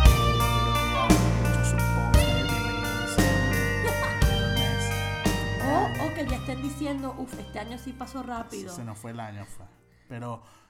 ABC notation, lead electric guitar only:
X:1
M:6/8
L:1/8
Q:3/8=58
K:Bb
V:1 name="Lead electric guitar"
d3 z3 | f3 b3 | g3 b3 | e2 z g2 c |
d4 z2 |]